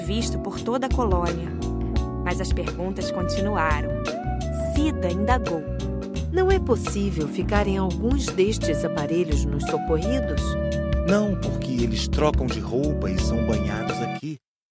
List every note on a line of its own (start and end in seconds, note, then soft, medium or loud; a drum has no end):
0.00 0.19 A#3 medium
0.00 0.20 C#4 medium
0.00 0.21 E4 medium
0.00 0.22 F#4 loud
0.00 1.28 E5 loud
0.06 0.37 C#2 medium
0.19 0.76 A#3 medium
0.19 0.77 C#4 medium
0.19 0.77 E4 medium
0.19 0.78 F#4 medium
0.19 closed hi-hat medium
0.19 muted conga soft
0.19 high conga medium
0.19 low conga medium
0.55 closed hi-hat medium
0.55 muted conga soft
0.55 high conga soft
0.55 low conga medium
0.89 1.46 D2 medium
0.89 1.46 A#3 medium
0.89 1.47 C#4 medium
0.89 1.47 E4 medium
0.89 0.99 F4 medium
0.89 kick medium
0.89 closed hi-hat medium
0.89 muted conga soft
0.99 1.51 F#4 medium
1.10 kick medium
1.10 high conga medium
1.26 cross-stick medium
1.26 closed hi-hat medium
1.26 muted conga soft
1.45 1.59 E2 medium
1.45 high conga medium
1.59 1.92 A#1 medium
1.59 1.88 A#3 medium
1.59 1.88 C#4 medium
1.59 1.89 E4 medium
1.59 1.89 F#4 medium
1.59 closed hi-hat medium
1.81 low conga medium
1.93 2.97 B1 medium
1.93 2.77 A3 loud
1.93 2.77 C#4 loud
1.93 2.78 D4 loud
1.93 2.78 F#4 loud
1.93 kick loud
1.93 closed hi-hat medium
1.93 muted conga soft
2.31 closed hi-hat medium
2.31 high conga medium
2.51 kick medium
2.65 cross-stick medium
2.65 closed hi-hat medium
2.65 high conga medium
2.99 3.56 A3 medium
2.99 3.57 B3 medium
2.99 3.57 D4 medium
2.99 3.58 E4 medium
2.99 4.08 D5 loud
2.99 muted fingered electric bass stroke soft
2.99 closed hi-hat medium
2.99 high conga medium
2.99 low conga medium
3.20 3.64 F#1 medium
3.35 closed hi-hat medium
3.35 low conga medium
3.68 4.01 A1 medium
3.68 4.52 A3 medium
3.68 4.53 B3 medium
3.68 4.53 D4 medium
3.68 4.54 F#4 medium
3.68 kick medium
3.68 closed hi-hat medium
3.68 muted conga soft
3.90 high conga medium
4.05 4.44 F#5 loud
4.05 cross-stick medium
4.05 closed hi-hat medium
4.05 muted conga soft
4.24 4.39 B1 medium
4.24 high conga medium
4.40 4.72 D2 medium
4.40 4.77 E5 loud
4.40 closed hi-hat medium
4.40 muted conga soft
4.60 low conga medium
4.73 5.57 G3 medium
4.73 5.57 B3 medium
4.73 5.58 D4 medium
4.73 5.58 F#4 medium
4.73 kick loud
4.73 closed hi-hat medium
4.73 muted conga soft
4.78 6.83 C#5 loud
5.10 closed hi-hat medium
5.10 high conga medium
5.31 kick medium
5.44 muted fingered electric bass stroke soft
5.44 cross-stick loud
5.44 closed hi-hat medium
5.44 muted conga soft
5.44 high conga medium
5.67 5.97 B1 medium
5.79 6.15 G3 medium
5.79 6.16 B3 medium
5.79 6.16 D4 medium
5.79 6.16 G4 medium
5.79 closed hi-hat medium
5.79 muted conga soft
5.79 high conga medium
5.79 low conga medium
6.02 cross-stick soft
6.14 6.51 D#2 medium
6.14 closed hi-hat medium
6.14 muted conga soft
6.14 low conga medium
6.49 6.81 F2 medium
6.49 7.06 G3 medium
6.49 7.07 A#3 medium
6.49 7.08 C#4 medium
6.49 7.08 F4 loud
6.49 kick medium
6.49 closed hi-hat medium
6.49 muted conga soft
6.70 high conga medium
6.85 7.17 C#2 medium
6.85 cross-stick medium
6.85 closed hi-hat medium
7.05 high conga medium
7.18 7.48 G3 medium
7.18 7.49 A#3 medium
7.18 7.49 C#4 medium
7.18 7.50 D#4 medium
7.18 closed hi-hat medium
7.18 muted conga soft
7.41 7.55 A#1 medium
7.41 low conga medium
7.54 8.17 D2 loud
7.54 8.38 F#3 loud
7.54 8.38 A3 loud
7.54 8.39 C#4 loud
7.54 8.39 E4 loud
7.54 kick medium
7.54 closed hi-hat medium
7.54 muted conga soft
7.90 closed hi-hat medium
7.90 high conga medium
8.11 kick medium
8.27 muted fingered electric bass stroke soft
8.27 cross-stick loud
8.27 closed hi-hat medium
8.27 muted conga soft
8.27 high conga medium
8.47 8.77 A1 medium
8.60 9.18 C#3 medium
8.60 8.68 F3 medium
8.60 9.18 A3 medium
8.60 9.19 E4 medium
8.60 9.28 D5 loud
8.60 closed hi-hat medium
8.60 high conga medium
8.60 low conga medium
8.66 9.20 F#3 medium
8.97 closed hi-hat medium
8.97 muted conga soft
8.97 low conga medium
9.30 9.62 B1 medium
9.30 10.13 F#3 medium
9.30 10.14 A3 medium
9.30 10.14 C#4 medium
9.30 10.15 E4 medium
9.30 kick medium
9.30 closed hi-hat medium
9.52 high conga medium
9.62 9.69 F5 medium
9.67 10.02 F#5 loud
9.67 cross-stick loud
9.67 closed hi-hat medium
9.87 10.00 C#2 medium
9.87 high conga medium
10.02 10.33 C#2 medium
10.02 12.45 D5 loud
10.02 closed hi-hat medium
10.02 muted conga soft
10.23 low conga medium
10.36 10.98 D2 loud
10.36 11.20 C#3 medium
10.36 11.19 F#3 medium
10.36 11.20 A3 medium
10.36 11.20 E4 medium
10.36 kick loud
10.36 closed hi-hat medium
10.72 closed hi-hat medium
10.72 high conga medium
10.93 kick medium
11.08 muted fingered electric bass stroke soft
11.08 cross-stick loud
11.08 closed hi-hat medium
11.08 muted conga soft
11.08 high conga medium
11.28 11.58 A1 medium
11.42 11.99 C#3 medium
11.42 11.98 F#3 medium
11.42 11.99 A3 medium
11.42 12.00 E4 medium
11.42 closed hi-hat medium
11.42 high conga medium
11.42 low conga medium
11.78 11.98 B1 medium
11.78 closed hi-hat medium
11.78 muted conga soft
11.78 low conga medium
11.98 12.11 C#2 medium
12.12 12.70 C#3 medium
12.12 12.69 F#3 medium
12.12 12.69 A3 medium
12.12 12.70 E4 medium
12.12 kick medium
12.12 closed hi-hat medium
12.12 muted conga soft
12.34 12.46 C#2 medium
12.34 kick medium
12.34 high conga medium
12.48 12.66 D2 medium
12.48 cross-stick medium
12.48 closed hi-hat medium
12.67 high conga medium
12.82 13.01 C#2 medium
12.82 13.11 F#3 medium
12.82 13.11 A3 medium
12.82 13.12 C#4 medium
12.82 13.12 F#4 medium
12.82 closed hi-hat medium
12.89 13.72 D5 loud
13.03 13.17 D2 medium
13.03 low conga medium
13.17 13.66 D2 loud
13.17 13.60 C#3 medium
13.17 13.59 F#3 medium
13.17 13.59 A3 medium
13.17 13.60 E4 loud
13.17 14.21 D5 medium
13.17 14.21 D6 medium
13.17 kick loud
13.17 closed hi-hat medium
13.17 muted conga soft
13.53 closed hi-hat medium
13.53 muted conga soft
13.53 high conga medium
13.72 14.21 C#3 medium
13.72 14.21 F#3 medium
13.72 14.21 A3 medium
13.72 14.21 E4 medium
13.72 muted fingered electric bass stroke soft
13.77 14.21 F#5 medium
13.88 cross-stick loud
13.88 closed hi-hat medium
13.88 high conga medium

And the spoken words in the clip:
visto por toda a colônia. Mas as perguntas continuaram. Cida indagou. Não é possível ficar em alguns destes aparelhos nos socorridos? Não, porque eles trocam de roupa e são banhados aqui.